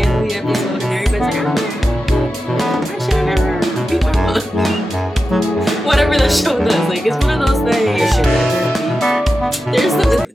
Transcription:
0.00 0.21 B2 loud
0.00 4.10 D3 medium
0.00 0.20 E3 medium
0.00 4.10 A3 medium
0.00 4.10 B3 medium
0.00 0.20 C#4 medium
0.00 0.20 D4 medium
0.00 4.10 E4 medium
0.00 0.20 A4 medium
0.00 5.89 C#5 medium
0.00 kick loud
0.00 closed hi-hat medium
0.30 closed hi-hat medium
0.42 0.60 B2 medium
0.42 0.74 E3 loud
0.42 0.74 C#4 medium
0.42 0.74 D4 medium
0.42 0.74 F#4 loud
0.55 snare loud
0.55 clap loud
0.55 closed hi-hat medium
0.80 0.98 B2 loud
0.80 closed hi-hat medium
1.06 1.12 B3 soft
1.06 kick loud
1.06 closed hi-hat medium
1.19 1.56 E3 loud
1.19 1.28 B3 loud
1.19 1.56 C#4 medium
1.19 1.56 D4 medium
1.19 1.56 A4 loud
1.31 closed hi-hat medium
1.45 1.53 D3 medium
1.57 snare loud
1.57 clap medium
1.57 closed hi-hat medium
1.70 closed hi-hat medium
1.83 2.01 A#2 medium
1.83 kick loud
1.83 closed hi-hat medium
2.08 2.26 B2 loud
2.08 2.25 E3 medium
2.08 2.25 C#4 medium
2.08 2.25 D4 medium
2.08 2.25 G#4 medium
2.08 kick loud
2.08 closed hi-hat medium
2.34 closed hi-hat medium
2.47 2.56 B2 medium
2.47 2.79 E3 loud
2.47 2.79 C#4 medium
2.47 2.80 D4 medium
2.47 2.80 A4 loud
2.60 2.78 B3 loud
2.60 snare loud
2.60 clap medium
2.60 closed hi-hat medium
2.85 closed hi-hat medium
2.99 3.07 B2 medium
3.11 3.29 D3 loud
3.11 kick loud
3.11 closed hi-hat medium
3.24 3.61 E3 loud
3.24 3.61 C#4 loud
3.24 3.62 D4 medium
3.24 3.62 A4 loud
3.37 kick medium
3.37 closed hi-hat medium
3.62 snare loud
3.62 clap medium
3.62 closed hi-hat medium
3.76 3.84 B2 loud
3.76 closed hi-hat medium
3.88 3.98 E2 medium
3.88 closed hi-hat medium
4.01 4.10 F2 medium
4.01 kick medium
4.01 closed hi-hat medium
4.13 4.32 F#2 loud
4.13 8.20 E3 medium
4.13 4.30 F#3 medium
4.13 4.30 A3 medium
4.13 8.20 A3 medium
4.13 4.30 E4 medium
4.13 8.20 F#4 medium
4.13 5.91 G#4 medium
4.13 4.30 G#4 medium
4.13 kick loud
4.13 closed hi-hat medium
4.40 closed hi-hat medium
4.53 4.71 F#2 loud
4.53 4.84 F#3 medium
4.53 4.84 A3 medium
4.53 4.85 E4 medium
4.53 4.85 G#4 loud
4.65 snare loud
4.65 clap loud
4.65 closed hi-hat medium
4.91 5.09 F#2 medium
4.91 closed hi-hat medium
5.16 5.22 F#3 soft
5.16 kick loud
5.16 closed hi-hat medium
5.29 5.66 F#3 medium
5.29 5.38 F#3 loud
5.29 5.67 A3 loud
5.29 5.67 E4 medium
5.29 5.67 G#4 loud
5.42 closed hi-hat medium
5.56 5.64 F#2 medium
5.67 snare loud
5.67 clap medium
5.67 closed hi-hat medium
5.93 6.11 E2 loud
5.93 6.44 F#3 loud
5.93 8.21 B3 medium
5.93 8.21 D4 medium
5.93 6.44 D4 medium
5.93 6.45 E4 medium
5.93 6.45 A4 loud
5.93 kick loud
5.93 closed hi-hat medium
6.19 6.37 E2 loud
6.19 kick loud
6.19 closed hi-hat medium
6.45 closed hi-hat medium
6.58 6.72 E2 loud
6.58 6.90 F#3 medium
6.58 6.90 D4 medium
6.58 6.90 E4 medium
6.58 6.90 A4 loud
6.70 6.88 E3 loud
6.70 snare loud
6.70 clap medium
6.70 closed hi-hat medium
6.96 closed hi-hat medium
7.09 7.18 D3 medium
7.21 7.39 B2 medium
7.21 kick medium
7.21 closed hi-hat medium
7.35 7.72 F#3 loud
7.35 7.72 D4 medium
7.35 7.72 E4 medium
7.35 7.72 A4 loud
7.47 kick medium
7.47 closed hi-hat medium
7.72 snare loud
7.72 clap medium
7.72 closed hi-hat medium
7.86 7.95 G#2 medium
7.98 8.08 A2 medium
7.98 8.14 A5 loud
7.98 open hi-hat medium
8.11 8.20 A#2 medium
8.11 8.27 F#5 loud
8.11 kick medium
8.11 closed hi-hat medium
8.24 8.51 B2 loud
8.24 10.25 D3 medium
8.24 10.25 A3 medium
8.24 8.67 B3 medium
8.24 10.25 B3 medium
8.24 8.67 D4 medium
8.24 10.25 D4 medium
8.24 8.67 E4 medium
8.24 8.36 E4 medium
8.24 10.25 E4 medium
8.24 8.36 F#4 medium
8.24 8.67 A4 medium
8.24 8.36 A4 medium
8.24 8.68 C#5 medium
8.24 9.01 E5 loud
8.24 kick loud
8.24 crash loud
8.50 closed hi-hat medium
8.63 8.72 B2 medium
8.75 snare loud
8.75 clap loud
8.75 closed hi-hat medium
8.89 8.97 B2 loud
9.01 9.19 B3 loud
9.01 9.17 E4 medium
9.01 9.17 F#4 medium
9.01 9.17 A4 loud
9.01 9.49 D5 medium
9.01 closed hi-hat medium
9.26 9.32 B3 medium
9.26 kick loud
9.26 closed hi-hat medium
9.40 9.48 B3 loud
9.52 closed hi-hat medium
9.65 9.74 B2 loud
9.78 9.99 B3 medium
9.78 9.99 D4 medium
9.78 9.99 E4 medium
9.78 10.00 A4 medium
9.78 10.00 C#5 loud
9.78 snare loud
9.78 clap medium
9.78 closed hi-hat medium
9.91 10.00 D3 medium
10.03 10.13 A2 medium
10.03 10.20 C#5 medium
10.03 kick loud
10.03 closed hi-hat medium
10.17 10.25 A#2 loud
10.17 10.25 E5 medium
10.17 closed hi-hat medium

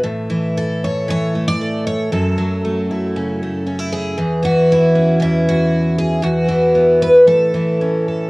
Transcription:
0.00 2.09 A2 medium
0.00 0.29 E3 medium
0.00 1.35 E4 soft
0.30 1.08 E3 medium
0.57 1.35 A4 medium
0.84 1.09 C#5 medium
1.08 2.15 E3 medium
1.08 1.47 C#5 loud
1.35 2.63 A3 soft
1.48 1.86 D5 loud
1.61 2.09 A4 soft
1.87 2.12 C#5 medium
2.12 4.15 F#2 medium
2.12 3.67 A4 medium
2.38 4.15 F#3 medium
2.65 3.41 A3 soft
2.91 3.66 E4 soft
3.16 4.15 C#3 medium
3.43 4.18 A3 soft
3.67 3.79 C#4 soft
3.79 4.17 E4 soft
3.93 4.43 G#4 medium
4.18 5.19 E2 medium
4.43 6.47 E3 medium
4.43 5.21 F#4 medium
4.72 5.21 E4 medium
4.95 6.20 C#4 soft
5.20 6.21 E2 medium
5.20 5.98 E4 medium
5.49 5.98 F#4 medium
5.98 6.23 G#4 medium
6.22 7.27 E2 medium
6.22 7.01 F#4 medium
6.49 7.53 E3 medium
6.75 7.24 B3 soft
7.02 7.27 B4 loud
7.27 8.30 A2 medium
7.27 8.07 A4 medium
7.54 8.30 E3 medium
7.81 8.30 C#4 soft
8.08 8.30 A4 soft

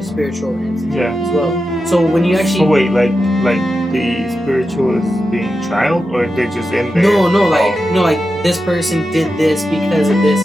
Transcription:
0.00 0.10 A#1 soft
0.00 0.47 F3 soft
0.00 0.11 A#3 soft
0.00 0.11 D4 soft
0.07 1.72 F2 soft
0.07 0.92 A3 medium
0.48 1.29 F3 soft
0.48 1.30 C4 soft
0.90 1.69 F4 medium
1.30 1.71 F3 soft
1.30 2.04 C4 soft
1.68 3.21 E2 soft
1.68 2.09 E4 medium
2.05 2.79 G3 soft
2.05 2.79 A#3 soft
2.05 2.80 C4 soft
2.05 2.18 F4 medium
2.17 2.26 E4 medium
2.24 2.35 D4 medium
2.33 2.43 E4 medium
2.42 3.17 D4 medium
2.80 3.21 G3 soft
2.80 3.21 A#3 soft
2.80 3.55 C4 soft
3.18 6.21 F2 soft
3.18 3.90 C4 medium
3.55 4.28 F3 soft
3.55 4.28 A3 soft
3.55 4.29 C4 soft
3.92 4.58 A#3 medium
4.29 5.04 F3 soft
4.29 5.04 A3 soft
4.29 5.04 C4 soft
4.60 4.68 A#3 soft
4.66 6.21 C2 soft
4.66 5.44 A3 medium
5.05 5.79 F3 soft
5.05 5.79 A3 soft
5.05 5.80 C4 soft
5.42 5.80 C4 medium
5.80 6.21 F3 soft
5.80 6.58 A3 soft
5.80 6.22 C4 soft
6.18 7.76 F#2 soft
6.18 6.96 D4 medium
6.59 7.38 A3 soft
6.59 7.39 D4 soft
7.00 7.78 B4 medium
7.39 8.12 A3 soft
7.39 8.12 D4 soft
7.76 9.31 F#2 soft
7.76 8.50 A4 medium
8.13 8.88 A3 soft
8.13 8.88 D4 soft
8.51 9.29 F#4 medium
8.88 9.31 A3 soft
8.88 10.43 D4 soft
9.27 10.43 G2 soft
9.27 10.14 D4 medium
9.69 10.43 G3 soft
9.69 10.43 B3 soft
9.69 10.43 E4 soft
10.13 10.43 B4 medium

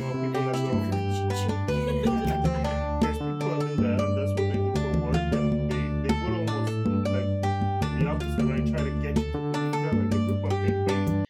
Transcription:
0.00 0.33 E4 medium
0.14 0.68 C3 loud
0.34 0.53 G4 medium
0.34 high conga soft
0.53 0.90 E4 medium
0.53 high conga soft
0.72 1.62 G2 medium
0.72 high conga medium
0.92 1.29 G4 medium
1.10 high conga soft
1.30 1.48 B3 medium
1.30 high conga soft
1.49 1.68 D4 medium
1.49 high conga medium
1.67 2.04 D2 loud
1.67 2.05 B4 medium
1.67 high conga soft
1.87 high conga soft
2.05 2.24 C2 medium
2.05 2.44 G4 medium
2.05 high conga medium
2.25 3.16 D2 medium
2.25 low conga medium
2.44 2.63 C4 medium
2.44 low conga medium
2.63 3.01 D4 medium
2.63 high conga soft
2.82 high conga soft
3.02 3.40 A4 medium
3.02 high conga loud
3.20 3.74 D3 loud
3.40 3.59 D4 medium
3.40 high conga soft
3.60 3.97 A4 medium
3.60 high conga soft
3.78 4.68 G2 loud
3.78 high conga medium
3.97 4.36 D5 medium
3.97 high conga medium
4.17 high conga soft
4.35 4.74 G4 medium
4.35 high conga soft
4.54 high conga medium
4.74 5.28 D2 medium
4.74 5.12 D4 medium
4.74 high conga soft
4.94 high conga soft
4.94 low conga medium
5.13 5.32 F4 medium
5.13 high conga soft
5.13 low conga medium
5.32 6.22 D2 loud
5.32 5.70 D5 medium
5.32 high conga medium
5.52 high conga medium
5.71 6.08 D4 medium
5.71 high conga soft
5.91 high conga soft
6.09 6.46 A4 medium
6.09 high conga loud
6.27 6.81 A2 loud
6.47 6.66 D4 medium
6.47 high conga soft
6.66 7.04 A4 medium
6.66 high conga soft
6.85 7.75 G2 loud
6.85 high conga medium
7.05 7.42 D5 medium
7.23 high conga soft
7.42 7.80 G4 medium
7.42 high conga soft
7.61 high conga medium
7.81 8.34 D2 medium
7.81 8.19 D4 medium
7.81 high conga soft
8.01 high conga soft
8.01 low conga medium
8.19 8.38 F4 medium
8.19 high conga soft
8.38 9.28 D2 loud
8.38 8.76 D5 medium
8.38 high conga medium
8.57 high conga medium
8.77 9.14 D4 medium
8.77 high conga soft
8.97 high conga soft
9.16 9.53 A4 medium
9.16 high conga medium
9.34 9.88 D3 loud
9.54 9.72 D4 medium
9.54 high conga soft
9.73 10.10 A4 medium
9.73 high conga soft
9.91 10.81 G2 medium
9.91 high conga medium
10.11 10.48 D5 medium
10.11 high conga medium
10.30 high conga soft
10.49 10.87 G4 medium
10.49 high conga soft
10.68 high conga medium
10.87 11.25 G2 loud
10.87 11.25 D4 medium
10.87 high conga soft
11.07 high conga soft
11.07 low conga medium

